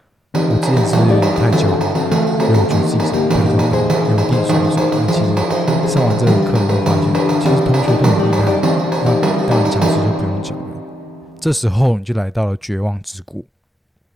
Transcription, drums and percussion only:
0.35 pandeiro medium
0.50 pandeiro soft
0.63 pandeiro medium
0.77 pandeiro medium
0.93 pandeiro medium
1.09 pandeiro soft
1.22 pandeiro medium
1.36 pandeiro soft
1.52 pandeiro medium
1.68 pandeiro soft
1.81 pandeiro medium
1.95 pandeiro medium
2.11 pandeiro medium
2.27 pandeiro soft
2.40 pandeiro medium
2.54 pandeiro medium
2.71 pandeiro medium
2.86 pandeiro soft
3.00 pandeiro medium
3.13 pandeiro medium
3.30 pandeiro medium
3.46 pandeiro soft
3.59 pandeiro medium
3.73 pandeiro soft
3.90 pandeiro medium
4.05 pandeiro soft
4.18 pandeiro medium
4.32 pandeiro medium
4.49 pandeiro medium
4.64 pandeiro soft
4.77 pandeiro medium
4.92 pandeiro medium
5.08 pandeiro medium
5.24 pandeiro soft
5.37 pandeiro medium
5.50 pandeiro medium
5.68 pandeiro medium
5.83 pandeiro soft
5.97 pandeiro medium
6.10 pandeiro soft
6.27 pandeiro medium
6.42 pandeiro soft
6.55 pandeiro medium
6.69 pandeiro medium
6.86 pandeiro medium
7.02 pandeiro soft
7.15 pandeiro medium
7.29 pandeiro medium
7.45 pandeiro medium
7.61 pandeiro soft
7.74 pandeiro medium
7.88 pandeiro medium
8.04 pandeiro medium
8.19 pandeiro soft
8.33 pandeiro medium
8.47 pandeiro medium
8.63 pandeiro medium
8.79 pandeiro soft
8.92 pandeiro medium
9.06 pandeiro medium
9.23 pandeiro medium
9.38 pandeiro soft
9.51 pandeiro medium
9.65 pandeiro medium
9.82 pandeiro medium

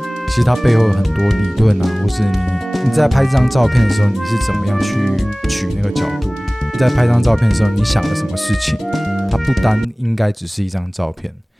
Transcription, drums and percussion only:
0.03 hi-hat pedal medium
0.16 ride medium
0.28 kick medium
0.28 ride medium
0.42 ride medium
0.55 snare soft
0.55 hi-hat pedal medium
0.67 snare medium
0.67 ride medium
0.80 ride medium
0.93 ride medium
1.05 kick medium
1.05 hi-hat pedal medium
1.19 ride medium
1.31 kick medium
1.31 ride medium
1.44 ride medium
1.56 hi-hat pedal medium
1.70 ride medium
1.83 snare loud
1.83 ride medium
1.96 ride soft
2.08 kick medium
2.08 hi-hat pedal medium
2.22 ride soft
2.34 kick medium
2.34 ride medium
2.48 ride soft
2.60 hi-hat pedal medium
2.73 snare loud
2.73 ride soft
2.86 ride medium
2.99 ride medium
3.11 kick medium
3.11 hi-hat pedal medium
3.25 ride soft
3.37 kick loud
3.37 ride medium
3.51 ride medium
3.63 hi-hat pedal medium
3.77 kick medium
3.77 snare soft
3.77 ride medium
3.89 snare loud
3.89 ride medium
4.03 ride medium
4.15 hi-hat pedal medium
4.28 ride medium
4.41 kick medium
4.41 ride medium
4.54 ride medium
4.66 hi-hat pedal medium
4.80 snare medium
4.80 ride medium
4.93 ride medium
5.07 ride medium
5.19 kick medium
5.19 hi-hat pedal medium
5.32 ride medium
5.44 kick loud
5.44 ride medium
5.58 ride medium
5.70 hi-hat pedal medium
5.83 ride soft
5.96 snare medium
5.96 ride medium
6.09 ride soft
6.22 kick medium
6.22 hi-hat pedal medium
6.36 ride medium
6.48 kick medium
6.48 ride medium
6.61 ride soft
6.73 hi-hat pedal medium
6.86 snare medium
6.86 ride soft
6.99 ride medium
7.13 ride medium
7.25 kick medium
7.25 hi-hat pedal medium
7.38 ride medium
7.51 kick loud
7.51 ride medium
7.65 ride medium
7.77 hi-hat pedal medium
7.90 kick medium
7.90 ride medium
8.03 snare medium
8.03 ride medium
8.16 ride soft
8.28 hi-hat pedal medium
8.42 snare soft
8.42 ride medium
8.53 kick medium
8.53 ride medium
8.67 ride medium
8.79 hi-hat pedal medium
8.93 snare medium
8.93 ride medium
9.05 ride medium
9.19 ride medium
9.31 kick medium
9.31 hi-hat pedal medium
9.45 ride medium
9.57 kick loud
9.57 ride medium
9.71 ride medium

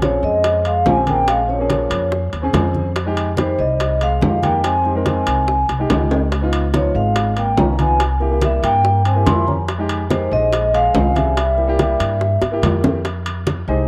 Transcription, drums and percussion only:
0.02 high bongo medium
0.02 high conga medium
0.02 high timbale medium
0.02 low timbale medium
0.23 high conga soft
0.44 high bongo medium
0.44 high conga soft
0.44 high timbale medium
0.65 high conga soft
0.65 high timbale medium
0.86 high bongo medium
0.86 low bongo medium
0.86 high conga medium
0.86 low timbale medium
1.07 high conga medium
1.07 high timbale medium
1.28 high bongo medium
1.28 high conga soft
1.28 high timbale medium
1.49 high conga soft
1.70 high bongo medium
1.70 high conga medium
1.70 high timbale medium
1.70 low timbale medium
1.91 high bongo soft
1.91 high conga soft
1.91 high timbale medium
2.12 high bongo medium
2.12 high conga soft
2.33 high bongo soft
2.33 high conga soft
2.33 high timbale medium
2.53 high bongo medium
2.53 low bongo medium
2.53 high conga medium
2.53 high timbale medium
2.53 low timbale medium
2.75 high bongo soft
2.75 high conga medium
2.96 high bongo medium
2.96 high conga soft
2.96 high timbale medium
3.16 high conga soft
3.16 high timbale medium
3.37 high bongo medium
3.37 high conga medium
3.37 high timbale medium
3.37 low timbale medium
3.59 high conga soft
3.79 high bongo medium
3.79 high conga soft
3.79 high timbale medium
4.01 high conga soft
4.01 high timbale medium
4.21 high bongo medium
4.21 low bongo medium
4.21 high conga medium
4.21 low timbale medium
4.43 high conga medium
4.43 high timbale medium
4.64 high bongo medium
4.64 high conga soft
4.64 high timbale medium
4.85 high conga soft
5.06 high bongo medium
5.06 high conga medium
5.06 high timbale medium
5.06 low timbale medium
5.27 high bongo soft
5.27 high conga soft
5.27 high timbale medium
5.48 high bongo medium
5.48 high conga soft
5.69 high bongo soft
5.69 high conga soft
5.69 high timbale medium
5.90 high bongo medium
5.90 low bongo medium
5.90 high conga medium
5.90 high timbale medium
5.90 low timbale medium
6.11 high bongo soft
6.11 high timbale medium
6.32 high bongo medium
6.32 high conga soft
6.32 high timbale medium
6.53 high conga soft
6.53 high timbale medium
6.74 high bongo medium
6.74 high conga medium
6.74 high timbale medium
6.74 low timbale medium
6.96 high conga soft
7.16 high bongo medium
7.16 high conga soft
7.16 high timbale medium
7.37 high conga soft
7.37 high timbale medium
7.57 high bongo medium
7.57 low bongo medium
7.57 high conga medium
7.57 low timbale medium
7.79 high conga medium
7.79 high timbale medium
8.00 high bongo medium
8.00 high conga soft
8.00 high timbale medium
8.21 high conga soft
8.41 high bongo medium
8.41 high conga medium
8.41 high timbale medium
8.41 low timbale medium
8.64 high bongo soft
8.64 high conga soft
8.64 high timbale medium
8.84 high bongo medium
8.84 high conga soft
9.05 high bongo soft
9.05 high conga soft
9.05 high timbale medium
9.27 high bongo medium
9.27 low bongo medium
9.27 high conga medium
9.27 high timbale medium
9.27 low timbale medium
9.47 high bongo soft
9.47 high conga medium
9.68 high bongo medium
9.68 high conga soft
9.68 high timbale medium
9.89 high conga soft
9.89 high timbale medium
10.10 high bongo medium
10.10 high conga medium
10.10 high timbale medium
10.10 low timbale medium
10.32 high conga soft
10.53 high bongo medium
10.53 high conga soft
10.53 high timbale medium
10.74 high conga soft
10.74 high timbale medium
10.94 high bongo medium
10.94 low bongo medium
10.94 high conga medium
10.94 low timbale medium
11.16 high conga medium
11.16 high timbale medium
11.37 high bongo medium
11.37 high timbale medium
11.58 high conga soft
11.79 high bongo medium
11.79 high conga medium
11.79 high timbale medium
11.79 low timbale medium
12.00 high bongo soft
12.00 high conga soft
12.00 high timbale medium
12.21 high bongo medium
12.21 high conga soft
12.42 high bongo medium
12.42 high conga soft
12.42 high timbale medium
12.63 high conga medium
12.63 high timbale medium
12.63 low timbale medium
12.84 low bongo loud
12.84 high conga medium
12.84 high timbale medium
13.05 high bongo medium
13.05 high conga soft
13.05 high timbale medium
13.26 high conga soft
13.26 high timbale medium
13.47 high bongo medium
13.47 high conga medium
13.47 high timbale medium
13.47 low timbale medium
13.68 high conga soft

